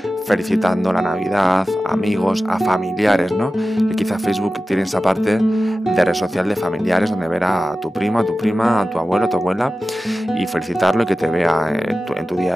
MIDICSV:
0, 0, Header, 1, 2, 480
1, 0, Start_track
1, 0, Tempo, 465116
1, 525, Time_signature, 7, 3, 24, 8
1, 12885, End_track
2, 0, Start_track
2, 0, Title_t, "Nylon-string guitar"
2, 0, Program_c, 0, 24
2, 40, Note_on_c, 0, 69, 62
2, 220, Note_off_c, 0, 69, 0
2, 282, Note_on_c, 0, 57, 63
2, 461, Note_off_c, 0, 57, 0
2, 519, Note_on_c, 0, 57, 77
2, 879, Note_off_c, 0, 57, 0
2, 1002, Note_on_c, 0, 66, 74
2, 1361, Note_off_c, 0, 66, 0
2, 1483, Note_on_c, 0, 61, 75
2, 1663, Note_off_c, 0, 61, 0
2, 1727, Note_on_c, 0, 69, 69
2, 1906, Note_off_c, 0, 69, 0
2, 1965, Note_on_c, 0, 57, 64
2, 2145, Note_off_c, 0, 57, 0
2, 2205, Note_on_c, 0, 57, 78
2, 2563, Note_off_c, 0, 57, 0
2, 2687, Note_on_c, 0, 66, 67
2, 3045, Note_off_c, 0, 66, 0
2, 3169, Note_on_c, 0, 61, 80
2, 3348, Note_off_c, 0, 61, 0
2, 3411, Note_on_c, 0, 69, 70
2, 3589, Note_off_c, 0, 69, 0
2, 3652, Note_on_c, 0, 57, 68
2, 3830, Note_off_c, 0, 57, 0
2, 3890, Note_on_c, 0, 57, 77
2, 4247, Note_off_c, 0, 57, 0
2, 4370, Note_on_c, 0, 66, 73
2, 4727, Note_off_c, 0, 66, 0
2, 4849, Note_on_c, 0, 61, 77
2, 5029, Note_off_c, 0, 61, 0
2, 5083, Note_on_c, 0, 69, 74
2, 5265, Note_off_c, 0, 69, 0
2, 5329, Note_on_c, 0, 57, 67
2, 5508, Note_off_c, 0, 57, 0
2, 5565, Note_on_c, 0, 57, 86
2, 5924, Note_off_c, 0, 57, 0
2, 6046, Note_on_c, 0, 66, 73
2, 6405, Note_off_c, 0, 66, 0
2, 6530, Note_on_c, 0, 61, 80
2, 6709, Note_off_c, 0, 61, 0
2, 6774, Note_on_c, 0, 69, 77
2, 6952, Note_off_c, 0, 69, 0
2, 7008, Note_on_c, 0, 57, 72
2, 7188, Note_off_c, 0, 57, 0
2, 7248, Note_on_c, 0, 59, 79
2, 7606, Note_off_c, 0, 59, 0
2, 7728, Note_on_c, 0, 66, 69
2, 8085, Note_off_c, 0, 66, 0
2, 8206, Note_on_c, 0, 59, 71
2, 8386, Note_off_c, 0, 59, 0
2, 8452, Note_on_c, 0, 69, 66
2, 8630, Note_off_c, 0, 69, 0
2, 8688, Note_on_c, 0, 57, 61
2, 8867, Note_off_c, 0, 57, 0
2, 8922, Note_on_c, 0, 59, 80
2, 9282, Note_off_c, 0, 59, 0
2, 9410, Note_on_c, 0, 66, 71
2, 9766, Note_off_c, 0, 66, 0
2, 9889, Note_on_c, 0, 59, 73
2, 10067, Note_off_c, 0, 59, 0
2, 10129, Note_on_c, 0, 69, 69
2, 10307, Note_off_c, 0, 69, 0
2, 10369, Note_on_c, 0, 57, 65
2, 10547, Note_off_c, 0, 57, 0
2, 10609, Note_on_c, 0, 59, 79
2, 10965, Note_off_c, 0, 59, 0
2, 11088, Note_on_c, 0, 66, 73
2, 11444, Note_off_c, 0, 66, 0
2, 11567, Note_on_c, 0, 59, 72
2, 11745, Note_off_c, 0, 59, 0
2, 11807, Note_on_c, 0, 69, 67
2, 11985, Note_off_c, 0, 69, 0
2, 12046, Note_on_c, 0, 57, 63
2, 12225, Note_off_c, 0, 57, 0
2, 12289, Note_on_c, 0, 59, 74
2, 12644, Note_off_c, 0, 59, 0
2, 12766, Note_on_c, 0, 66, 70
2, 12885, Note_off_c, 0, 66, 0
2, 12885, End_track
0, 0, End_of_file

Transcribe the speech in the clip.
felicitando la Navidad, a amigos, a familiares, ¿no? Que quizá Facebook tiene esa parte de red social de familiares donde ver a tu prima, a tu prima, a tu abuelo, a tu abuela y felicitarlo y que te vea en tu día